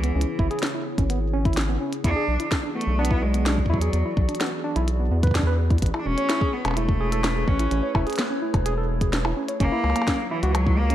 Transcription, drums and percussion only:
0.04 closed hi-hat medium
0.21 closed hi-hat medium
0.39 kick loud
0.51 closed hi-hat soft
0.59 snare loud
0.59 closed hi-hat soft
0.63 closed hi-hat medium
0.67 closed hi-hat soft
0.98 kick loud
0.98 closed hi-hat medium
1.10 closed hi-hat medium
1.45 kick loud
1.45 closed hi-hat soft
1.53 snare loud
1.53 closed hi-hat soft
1.57 closed hi-hat medium
1.61 closed hi-hat soft
1.93 closed hi-hat medium
2.04 kick loud
2.04 closed hi-hat medium
2.40 closed hi-hat medium
2.52 kick loud
2.52 snare loud
2.52 closed hi-hat medium
2.81 closed hi-hat medium
3.05 closed hi-hat medium
3.11 kick loud
3.34 closed hi-hat soft
3.46 snare loud
3.46 closed hi-hat medium
3.58 kick soft
3.66 kick medium
3.74 kick medium
3.81 closed hi-hat medium
3.93 closed hi-hat medium
4.17 kick loud
4.29 closed hi-hat soft
4.35 closed hi-hat soft
4.41 snare loud
4.41 closed hi-hat medium
4.46 closed hi-hat soft
4.76 closed hi-hat medium
4.88 closed hi-hat medium
5.23 kick loud
5.23 closed hi-hat soft
5.27 kick medium
5.31 kick medium
5.31 snare loud
5.31 closed hi-hat medium
5.35 kick medium
5.39 kick medium
5.43 kick soft
5.70 kick loud
5.70 closed hi-hat soft
5.78 kick loud
5.78 closed hi-hat soft
5.82 closed hi-hat medium
5.86 closed hi-hat soft
5.94 percussion blips soft
6.18 closed hi-hat soft
6.30 snare loud
6.30 closed hi-hat medium
6.41 kick loud
6.65 closed hi-hat medium
6.65 percussion blips medium
6.68 percussion blips medium
6.71 percussion blips soft
6.74 closed hi-hat medium
6.74 percussion blips soft
6.89 kick loud
7.12 closed hi-hat soft
7.24 snare loud
7.24 closed hi-hat medium
7.24 percussion blips soft
7.48 kick loud
7.59 closed hi-hat soft
7.71 closed hi-hat medium
7.95 kick loud
7.95 percussion blips medium
8.07 closed hi-hat soft
8.10 closed hi-hat soft
8.13 closed hi-hat soft
8.16 snare loud
8.16 closed hi-hat soft
8.19 closed hi-hat medium
8.54 kick loud
8.54 closed hi-hat soft
8.54 percussion blips soft
8.66 closed hi-hat medium
9.01 kick loud
9.01 closed hi-hat soft
9.13 snare loud
9.13 closed hi-hat medium
9.25 percussion blips medium
9.48 closed hi-hat soft
9.60 kick loud
9.60 closed hi-hat medium
9.84 percussion blips soft
9.90 percussion blips soft
9.96 closed hi-hat medium
9.96 percussion blips soft
10.02 percussion blips soft
10.08 kick loud
10.08 snare loud
10.08 closed hi-hat medium
10.43 closed hi-hat soft
10.55 closed hi-hat medium
10.55 percussion blips medium
10.67 kick loud
10.90 closed hi-hat medium

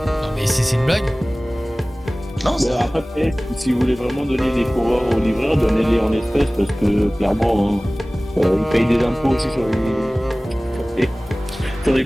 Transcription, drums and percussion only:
0.06 kick loud
0.06 shaker medium
0.21 shaker soft
0.35 shaker medium
0.49 finger snap medium
0.49 kick loud
0.49 cross-stick loud
0.49 shaker medium
0.64 shaker medium
0.78 shaker medium
0.92 kick medium
0.92 shaker soft
1.07 finger snap medium
1.07 cross-stick medium
1.07 shaker medium
1.21 kick medium
1.21 shaker medium
1.37 shaker soft
1.50 shaker soft
1.65 shaker medium
1.79 finger snap medium
1.79 cross-stick medium
1.79 shaker medium
1.94 shaker medium
2.08 finger snap medium
2.08 cross-stick medium
2.08 shaker soft
2.23 shaker loud
2.37 shaker medium
2.52 shaker soft
2.65 shaker medium
2.80 finger snap medium
2.80 kick loud
2.80 cross-stick loud
2.80 shaker medium
2.95 shaker medium
3.09 shaker medium
3.23 kick medium
3.23 shaker soft
3.38 finger snap medium
3.38 cross-stick medium
3.38 shaker medium
3.52 shaker medium
3.67 shaker medium
3.81 finger snap medium
3.81 kick medium
3.81 cross-stick medium
3.81 shaker medium
3.96 shaker medium
4.10 finger snap medium
4.10 cross-stick medium
4.10 shaker medium
4.25 shaker soft
4.39 finger snap medium
4.39 cross-stick medium
4.39 shaker soft
4.53 shaker loud
4.67 kick medium
4.67 low conga medium
4.67 shaker medium
4.83 shaker soft
4.96 high bongo medium
4.96 shaker medium
5.11 finger snap medium
5.11 kick loud
5.11 cross-stick loud
5.11 low bongo medium
5.11 shaker medium
5.25 high bongo medium
5.25 low conga medium
5.25 shaker medium
5.40 shaker medium
5.54 kick medium
5.54 shaker soft
5.69 finger snap medium
5.69 cross-stick medium
5.69 shaker medium
5.83 kick loud
5.83 low conga medium
5.83 shaker medium
5.98 shaker soft
6.12 low bongo medium
6.12 shaker soft
6.27 shaker medium
6.40 finger snap medium
6.40 cross-stick medium
6.40 high bongo medium
6.40 low bongo medium
6.40 shaker medium
6.55 shaker soft
6.69 finger snap medium
6.69 cross-stick medium
6.69 shaker soft
6.84 shaker loud
6.98 low conga medium
6.98 shaker medium
7.13 shaker medium
7.27 high bongo medium
7.27 shaker medium
7.41 finger snap medium
7.41 kick loud
7.41 cross-stick loud
7.41 low bongo medium
7.41 shaker medium
7.55 high bongo medium
7.55 low conga medium
7.55 shaker medium
7.71 shaker medium
7.84 kick medium
7.84 shaker soft
8.00 finger snap medium
8.00 cross-stick loud
8.00 shaker medium
8.14 kick loud
8.14 low conga medium
8.14 shaker medium
8.29 shaker medium
8.42 finger snap medium
8.42 kick medium
8.42 cross-stick medium
8.42 low bongo medium
8.42 shaker soft
8.58 shaker medium
8.71 finger snap medium
8.71 cross-stick medium
8.71 high bongo medium
8.71 low bongo medium
8.71 shaker medium
8.86 shaker soft
9.00 finger snap medium
9.00 cross-stick medium
9.00 shaker soft
9.15 shaker loud
9.29 kick loud
9.29 low conga medium
9.29 shaker medium
9.44 shaker soft
9.57 high bongo medium
9.57 shaker medium
9.72 finger snap medium
9.72 kick medium
9.72 cross-stick loud
9.72 low bongo medium
9.72 shaker medium
9.86 high bongo medium
9.86 low conga medium
9.86 shaker medium
10.02 shaker medium
10.15 kick medium
10.15 shaker soft
10.30 finger snap medium
10.30 cross-stick medium
10.30 shaker medium
10.45 kick loud
10.45 low conga medium
10.45 shaker medium
10.60 shaker soft
10.73 low bongo medium
10.73 shaker soft
10.88 shaker medium
11.02 finger snap medium
11.02 cross-stick medium
11.02 high bongo medium
11.02 low bongo medium
11.02 shaker medium
11.17 shaker soft
11.31 finger snap medium
11.31 cross-stick medium
11.31 shaker soft
11.46 shaker loud
11.60 low conga medium
11.60 shaker medium
11.75 shaker soft
11.88 high bongo medium
11.88 shaker medium

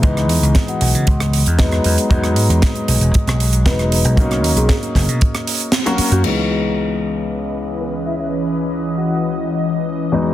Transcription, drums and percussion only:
0.03 kick loud
0.03 closed hi-hat medium
0.17 cross-stick medium
0.17 closed hi-hat soft
0.29 open hi-hat loud
0.43 closed hi-hat medium
0.55 kick loud
0.55 snare medium
0.55 closed hi-hat medium
0.68 closed hi-hat soft
0.81 open hi-hat loud
0.95 closed hi-hat medium
1.07 kick loud
1.07 closed hi-hat medium
1.20 cross-stick medium
1.20 closed hi-hat soft
1.33 open hi-hat loud
1.46 closed hi-hat medium
1.59 kick loud
1.59 snare loud
1.59 closed hi-hat medium
1.72 cross-stick medium
1.72 closed hi-hat soft
1.84 open hi-hat medium
1.98 closed hi-hat medium
2.11 kick loud
2.11 closed hi-hat medium
2.24 cross-stick medium
2.24 closed hi-hat soft
2.36 open hi-hat loud
2.50 closed hi-hat medium
2.62 kick loud
2.62 snare loud
2.62 closed hi-hat medium
2.75 closed hi-hat soft
2.88 open hi-hat loud
3.01 closed hi-hat medium
3.14 kick loud
3.14 closed hi-hat medium
3.27 cross-stick medium
3.27 snare soft
3.27 closed hi-hat soft
3.40 open hi-hat medium
3.53 closed hi-hat medium
3.66 kick loud
3.66 snare loud
3.66 closed hi-hat medium
3.79 cross-stick medium
3.79 closed hi-hat soft
3.92 open hi-hat loud
4.05 closed hi-hat medium
4.17 kick loud
4.17 closed hi-hat medium
4.31 cross-stick medium
4.31 closed hi-hat soft
4.44 open hi-hat loud
4.57 closed hi-hat medium
4.69 kick loud
4.69 snare loud
4.69 closed hi-hat medium
4.83 closed hi-hat soft
4.95 kick medium
4.95 snare soft
4.95 open hi-hat loud
5.09 closed hi-hat medium
5.21 kick loud
5.21 closed hi-hat medium
5.34 cross-stick medium
5.34 closed hi-hat soft
5.47 open hi-hat loud
5.60 closed hi-hat medium
5.72 snare loud
5.72 closed hi-hat medium
5.86 cross-stick medium
5.86 closed hi-hat soft
5.98 open hi-hat loud
6.12 closed hi-hat medium
6.24 crash medium

